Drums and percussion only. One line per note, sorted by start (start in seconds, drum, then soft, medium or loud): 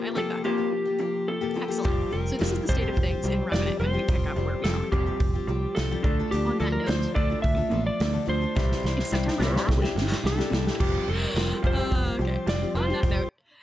1.85 kick loud
1.85 open hi-hat soft
2.41 snare loud
2.41 open hi-hat soft
2.69 kick medium
2.97 kick medium
2.97 open hi-hat soft
3.53 snare loud
3.53 open hi-hat soft
4.08 kick loud
4.08 open hi-hat soft
4.64 snare loud
4.64 open hi-hat soft
4.92 kick medium
5.20 kick loud
5.20 open hi-hat soft
5.76 snare loud
5.76 open hi-hat soft
6.04 kick medium
6.32 open hi-hat soft
6.88 snare loud
6.88 open hi-hat soft
7.16 kick medium
7.44 kick loud
7.44 open hi-hat soft
8.00 snare loud
8.00 open hi-hat soft
8.57 kick loud
8.57 snare medium
8.72 snare medium
8.85 snare medium
8.99 snare soft
9.13 snare medium
9.28 snare medium
9.41 snare medium
9.56 snare medium
9.69 kick medium
9.69 snare medium
9.84 snare medium
9.98 snare medium
10.12 snare medium
10.26 snare medium
10.40 snare medium
10.53 snare loud
10.67 snare medium
10.80 kick loud
10.80 crash medium
11.37 snare loud
11.37 open hi-hat soft
11.64 kick medium
11.92 kick medium
11.92 open hi-hat soft
12.47 snare loud
12.47 open hi-hat soft
13.03 kick loud
13.03 open hi-hat soft